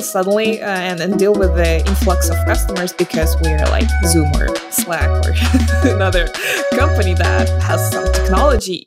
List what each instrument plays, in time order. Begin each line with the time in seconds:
Already playing: string machine D#5
0.00 closed hi-hat
0.08 cabasa
0.22 closed hi-hat, cabasa
0.31 cabasa
0.45 synth stab G#3 D#4 E4 F#4, closed hi-hat, cabasa
0.53 closed hi-hat, cabasa
0.67 cabasa
0.76 cabasa
0.90 closed hi-hat, cabasa
0.98 closed hi-hat, cabasa
1.12 synth stab G#3 D#4 E4 F#4, cabasa
1.19 cabasa
1.34 synth stab G#3 D#4 E4 B4, closed hi-hat, cabasa
1.42 sub bass C#2, synth stab E4 B4 C#5, string machine F#5, cabasa
1.57 cabasa
1.65 open hi-hat, cabasa
1.79 closed hi-hat, cabasa
1.87 clap, cabasa
2.02 snare, closed hi-hat, cabasa
2.10 digital synth lead C#5, open hi-hat, cabasa
2.24 sub bass E2, synth stab E4 B4 C#5, closed hi-hat, cabasa
2.32 digital synth lead E5, closed hi-hat, cabasa
2.46 synth stab E4 B4 D#5, digital synth lead E5, cabasa
2.54 sub bass G#1, open hi-hat, cabasa
2.69 synth stab E4 B4 C#5, closed hi-hat, cabasa
2.77 clap, closed hi-hat, cabasa
2.91 cabasa
2.99 clap, open hi-hat, cabasa
3.13 snare, closed hi-hat, cabasa
3.22 sub bass C#2, synth stab E4 B4 C#5, cabasa
3.37 cabasa
3.43 digital synth lead G#5, open hi-hat, cabasa
3.58 digital synth lead G#5, closed hi-hat, cabasa
3.66 clap, cabasa
3.81 snare, closed hi-hat, cabasa
3.89 digital synth lead F#5, open hi-hat, cabasa
4.03 sub bass E2, synth stab E4 B4 C#5, closed hi-hat, cabasa
4.11 closed hi-hat, cabasa
4.26 cabasa
4.34 sub bass G#1, snare, open hi-hat, cabasa
4.48 synth stab E4 B4 C#5, closed hi-hat, cabasa
4.56 clap, closed hi-hat, cabasa
4.70 cabasa
4.78 snare, open hi-hat, cabasa
4.93 closed hi-hat, cabasa
5.01 sub bass D#2, synth stab F#4 C#5 D#5, cabasa
5.15 cabasa
5.23 open hi-hat, cabasa
5.37 closed hi-hat, cabasa
5.45 clap, cabasa
5.60 snare, closed hi-hat, cabasa
5.68 digital synth lead C#5, open hi-hat, cabasa
5.82 sub bass F#2, synth stab F#4 C#5 D#5, closed hi-hat, cabasa
5.90 synth stab F#4 C#5 D#5, closed hi-hat, cabasa
6.05 cabasa
6.12 sub bass D#1, open hi-hat, cabasa
6.27 closed hi-hat, cabasa
6.35 clap, closed hi-hat, cabasa
6.50 cabasa
6.57 digital synth lead C#5, clap, open hi-hat, cabasa
6.72 synth stab F#4 C#5 D#5, snare, closed hi-hat, cabasa
6.80 sub bass E2, synth stab F#4 C#5 D#5, digital synth lead C#5, cabasa
6.95 cabasa
7.02 open hi-hat, cabasa
7.17 closed hi-hat, cabasa
7.25 synth stab F#4 C#5 D#5, digital synth lead C#5, clap, cabasa
7.39 snare, closed hi-hat, cabasa
7.47 open hi-hat, cabasa
7.61 sub bass G#2, closed hi-hat, cabasa
7.69 synth stab F#4 C#5 D#5, digital synth lead C#5, closed hi-hat, cabasa
7.84 cabasa
7.92 synth stab F#4 C#5 D#5, digital synth lead C#5, snare, open hi-hat, cabasa
8.06 sub bass B1, closed hi-hat, cabasa
8.14 synth stab F#4 C#5 D#5, digital synth lead C#5, clap, closed hi-hat, cabasa
8.29 cabasa
8.37 synth stab F#4 C#5 D#5, digital synth lead C#5, snare, open hi-hat, cabasa
8.51 closed hi-hat, cabasa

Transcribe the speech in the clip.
suddenly uh, and, and deal with the influx of customers because we're like zoom or slack or another company that has some technology